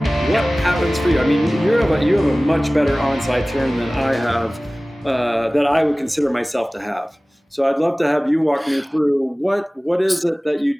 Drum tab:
HH |o---o---o---o---|o---o---o---o---|o---o---o---o---|
SD |--------o-o-----|--------o-------|--------o-o---oo|
BD |o--o--o---o-----|o--o--o---o-----|o--o--o---o-----|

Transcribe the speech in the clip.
What yep. happens for you? I mean, you have a you have a much better onside turn than I have uh, that I would consider myself to have. So I'd love to have you walk me through what what is it that you